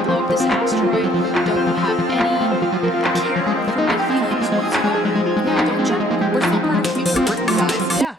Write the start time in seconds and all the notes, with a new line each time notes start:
Already playing: F3 C4 D#4
0.08 F3 C4 C5
0.19 F4
0.30 F3 C5
0.40 C4 F4
0.51 F3 F4 F5, clap
0.61 A#4
0.67 F4
0.72 A3 F4
0.82 F3 F4
0.93 F3 A4
1.03 F#3 F4
1.14 F3 F4
1.25 C5
1.35 F4, clap
1.46 F3 F4
1.56 C5
1.67 F3 F4
1.77 F3 F4
1.88 A4
1.99 F3 F4
2.09 C4 F4
2.20 F3 F4, clap
2.30 F4
2.41 A3 F4
2.51 F3 C5
2.62 F3 F4
2.72 F#3 F4
2.83 F3 A#4
2.94 F4
3.04 C5, clap
3.15 F3 F4
3.25 A#4
3.36 F3 F4
3.46 G#3 D#4 G#4
3.57 G#3
3.68 G#3 A#4
3.78 G#3 D#4 G#5
3.89 G#3, clap
3.99 G4
4.10 G#3 C4
4.20 G#3
4.27 G#4
4.31 G#3 F4
4.41 G#3 A#3
4.52 G#3
4.63 G#4
4.73 G#3, clap
4.84 G#3
4.94 G#4
5.05 G#3
5.15 G#3
5.26 F4
5.37 G#3
5.47 G#3 D#4
5.58 G#3 D#4, clap
5.68 G#3
5.79 G#3 C4
5.89 G#3 G#4
6.00 G#3
6.11 G#3 A#3
6.21 G#3 G4
6.32 G#3
6.42 F4, clap
6.53 G#3
6.63 D#4
6.74 G#3
6.84 F3 C4 C5, kick, snare, closed hi-hat, riser
6.95 F4, closed hi-hat
7.06 F3 C5, open hi-hat
7.16 C4 F4 F5, closed hi-hat, high woodblock
7.27 F3 F4, kick, snare, closed hi-hat
7.37 A#4, closed hi-hat
7.48 A3 F4, open hi-hat, high woodblock
7.58 F3 F4, closed hi-hat
7.69 F3 A4, kick, snare, closed hi-hat
7.80 F#3 F4, closed hi-hat
7.90 F3 F4, open hi-hat, high woodblock
8.01 C4 C5, closed hi-hat